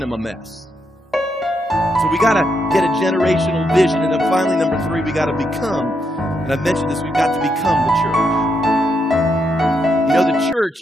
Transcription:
\new Staff \with { instrumentName = "Grand piano" } { \time 3/4 \key des \major \tempo 4 = 120 << { des'''2 des''8 f''8 | \key a \major a''8 b''8 cis'''4 a''4 | e''4 fis''8 e''8 fis''8 e''8~ | e''2.~ |
e''4. r8 fis''8 gis''8 | a''8 b''8 cis'''4 a''4 | e''4 fis''8 e''8 fis''8 e''8 | } \\ { des''2~ des''8 r8 | a,,4 <a cis' e'>4 <a cis' e'>4 | e,4 <a cis' e'>4 <a cis' e'>4 | gis,,4 <b d' e'>4 <b d' e'>4 |
gis,,4 <b d' e'>4 <b d' e'>4 | a,,4 <a cis' e'>4 <a cis' e'>4 | e,4 <a cis' e'>4 <a cis' e'>4 | } >> }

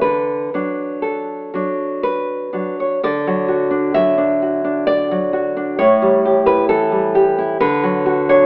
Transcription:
\new Staff \with { instrumentName = "Nylon-string guitar" } { \time 3/4 \key d \major \tempo 4 = 65 << { b'4 a'4 b'8. cis''16 | d''4 e''4 d''4 | cis''8. b'16 a'4 b'8. cis''16 | } \\ { d8 <fis d'>4 <fis d'>4 <fis d'>8 | d16 fis16 fis'16 d'16 fis16 d'16 fis'16 d'8 fis16 fis'16 d'16 | a,16 g16 g'16 e'16 e16 g16 g'16 e'16 d16 fis16 fis'16 d'16 | } >> }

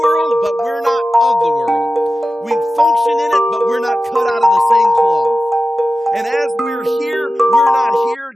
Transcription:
\new Staff \with { instrumentName = "Music box" } { \time 3/4 \key bes \major \tempo 4 = 110 << { d'''4. c'''8 bes''4 | g''4 r8 a''8 bes''4 | d'''4. c'''8 bes''16 c'''16 bes''16 a''16 | g''4 r2 |
ees'''4. d'''16 bes''16 c'''4 | } \\ { bes'8 bes'8 f''8 bes'8 f''8 bes'8 | d'8 bes'8 d''8 bes'8 f''8 bes'8 | g'8 bes'8 g''8 bes'8 g''8 bes'8 | bes'8 bes'8 g''8 bes'8 g''8 bes'8 |
c'8 bes'8 g'8 bes'8 g''8 bes'8 | } >> }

